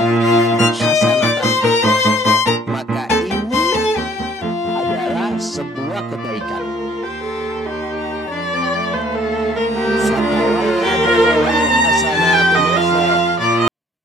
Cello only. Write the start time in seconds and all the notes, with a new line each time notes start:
Already playing: A#2
0.59 A#2
0.80 A#2
1.01 A#2
1.22 A#2
1.43 A#2
1.63 A#2
1.83 A2
2.04 A2
2.25 A2
2.46 A#2
2.67 A#2
2.88 A#2
3.10 D#2
3.32 D#2
3.53 D#2
3.75 D#2
3.97 D#2
4.19 D#2
4.41 F2
4.64 F2
4.87 F2
5.09 F2
5.31 F2
5.54 F2
5.76 A#2
6.41 D2
7.05 D#2
8.31 F2
8.94 D#2
9.56 D2
10.83 D#2
12.13 F2
13.40 A#2